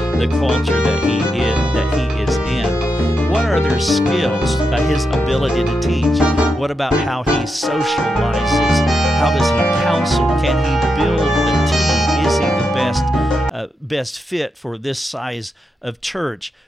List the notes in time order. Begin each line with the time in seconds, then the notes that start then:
Already playing: F3 F4 G#4
0.13 D#2, high bongo, low bongo, high conga, low timbale, maracas
0.31 D3 D4 D5, high conga, high timbale, maracas
0.49 G4 A#4, high bongo, high conga, high timbale, maracas
0.67 G3 G4 A#4, high bongo, high conga, maracas
0.84 high bongo, high conga, high timbale, low timbale, maracas
1.03 G2 D3 D4 D5, low bongo, high timbale, maracas
1.20 F3 F4 G4 B4, low bongo, high conga, low conga, high timbale, maracas
1.38 D2 F3 F4 G4 B4, low bongo, high conga, high timbale, maracas
1.56 C2, low bongo, high conga, high timbale, low timbale, maracas
1.74 D#3 D#4 D#5, low bongo, maracas
1.92 D#3 D#4 G4 D#5, high bongo, high conga, high timbale, maracas
2.10 high bongo, high conga, high timbale, maracas
2.27 G3 D#4 G4 A#4, high bongo, high conga, high timbale, low timbale, maracas
2.45 A#1, high bongo, high conga, maracas
2.63 F3 F4 G#4, high bongo, high conga, high timbale, maracas
2.81 F3 F4 G#4, high bongo, high conga, high timbale, maracas
2.98 D#2, high bongo, low bongo, high conga, low timbale, maracas
3.17 D3 D4 D5, high timbale, maracas
3.35 G4 A#4, high bongo, high conga, high timbale, maracas
3.52 G3 G4 A#4, high bongo, high conga, maracas
3.70 high bongo, high conga, high timbale, low timbale, maracas
3.88 G2 D3 D4 D5, high bongo, high timbale, maracas
4.06 F3 F4 G4 B4, high bongo, high conga, low conga, high timbale, maracas
4.23 F3 F4 G4 B4, high bongo, high conga, low conga, high timbale, maracas
4.41 C2, high bongo, low bongo, high conga, high timbale, low timbale, maracas
4.59 D#3 D#4 D#5, maracas
4.77 D#3 D#4 G4 D#5, high bongo, high conga, high timbale, maracas
4.95 high bongo, high conga, high timbale, maracas
5.13 G3 D#4 G4 A#4, high bongo, high conga, high timbale, low timbale, maracas
5.30 A#1, high bongo, high conga, maracas
5.49 F3 F4 G#4, high bongo, high conga, high timbale, maracas
5.67 F3 F4 G#4, high bongo, high conga, high timbale, maracas
5.84 D#2, high bongo, low bongo, high conga, low timbale, maracas
6.02 D3 D4 D5, high conga, high timbale, maracas
6.19 D#2 D4 D#4 G4 A#4, high bongo, high conga, high timbale, maracas
6.37 D#2 D4 D#4 G4 A#4, high bongo, high conga, high timbale, maracas
6.91 G1 D4 F4 G4 B4, high bongo, high conga, high timbale, maracas
7.26 G1 D4 F4 G4 B4, high bongo, high conga, high timbale, maracas
7.62 D#3 D#4 G4 A#4 D#5, cowbell, high conga, low agogo, maracas
7.80 cowbell, high conga, low agogo, maracas
7.98 G3 G4 G5, cowbell, high conga, low timbale, maracas
8.15 A#1 G#3 G#4 G#5, cowbell, maracas
8.34 F4 G#4 D5, cowbell, high conga, low agogo, maracas
8.51 D3 D4 D5, high conga, low agogo
8.68 D#2, cowbell, high conga, low timbale, maracas
8.86 G3 G4 A#4 D#5 G5, high conga
9.04 cowbell, high conga, low agogo, maracas
9.22 D#4 D#5 D#6, high conga, low agogo, maracas
9.40 A#3 G4 A#4 D5 A#5, cowbell, high conga, low timbale, maracas
9.57 G2 F3 F4 F5, cowbell, high conga, low agogo, maracas
9.75 D4, cowbell, high conga, low conga, low agogo, maracas
9.93 B3 B4 B5, high conga, maracas
10.02 F4
10.10 C2 F4, cowbell, high conga, low timbale, low agogo, maracas
10.29 D#3 D#4 D#5, high conga, low agogo, maracas
10.46 D#3 D#4 G4 A#4 D#5, cowbell, low agogo, maracas
10.64 cowbell, high conga, low agogo, maracas
10.82 G3 G4 G5, cowbell, high conga, low timbale, maracas
10.99 A#1 G#3 G#4 G#5, cowbell, maracas
11.18 F4 G#4 D5, cowbell, high conga, low agogo, maracas
11.35 D3 D4 D5, high conga, low agogo, maracas
11.53 D#2, cowbell, high conga, low timbale, maracas
11.71 G3 G4 A#4 D#5 G5, high conga
11.89 cowbell, high timbale, low agogo, maracas
12.07 D#4 D#5 D#6, high conga, high timbale, low agogo, maracas
12.24 A#3 G4 A#4 D5 A#5, cowbell, high conga, low timbale, maracas
12.42 G2 F3 F4 F5, cowbell, high conga, high timbale, low agogo, maracas
12.60 cowbell, high conga, low conga, low agogo, maracas
12.78 B3 B4 B5, high conga, maracas
12.95 C2, cowbell, high conga, low agogo, maracas
13.13 D#3 D#4 D#5, high conga, low timbale, low agogo, maracas
13.30 D#3 D#4 G4 A#4 D#5, cowbell, low agogo, maracas